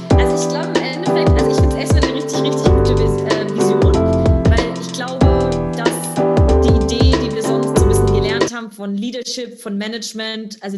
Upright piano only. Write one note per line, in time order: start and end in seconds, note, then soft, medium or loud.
0.10 1.00 E3 medium
0.10 1.01 B3 medium
0.10 1.01 D4 medium
0.10 1.01 G4 loud
1.06 1.38 E3 medium
1.06 1.38 B3 medium
1.06 1.39 D4 medium
1.06 1.37 G4 loud
1.36 2.27 D3 medium
1.36 2.27 A3 medium
1.36 2.28 C4 medium
1.36 2.28 G4 loud
2.33 2.62 D3 medium
2.33 2.64 A3 medium
2.33 2.64 C4 medium
2.33 2.64 G4 medium
2.64 3.55 D3 loud
2.64 3.55 G3 medium
2.64 3.55 B3 medium
2.64 3.56 F#4 loud
3.58 3.90 D3 medium
3.58 3.90 G3 medium
3.58 3.90 B3 medium
3.58 3.91 F#4 loud
3.93 5.13 C3 medium
3.93 5.13 F3 medium
3.93 5.14 A3 medium
3.93 5.14 E4 medium
5.21 6.11 E3 loud
5.21 6.11 B3 medium
5.21 6.12 D4 medium
5.21 6.12 G4 loud
6.17 6.49 E3 medium
6.17 6.49 B3 medium
6.17 6.49 D4 medium
6.17 6.47 G4 loud
6.47 7.38 D3 medium
6.47 7.38 A3 medium
6.47 7.38 C4 medium
6.47 7.39 G4 loud
7.44 7.73 D3 medium
7.44 7.74 A3 medium
7.44 7.75 C4 medium
7.44 7.75 G4 medium
7.74 8.48 D3 medium
7.74 8.48 G3 medium
7.74 8.48 B3 medium
7.74 8.48 F#4 loud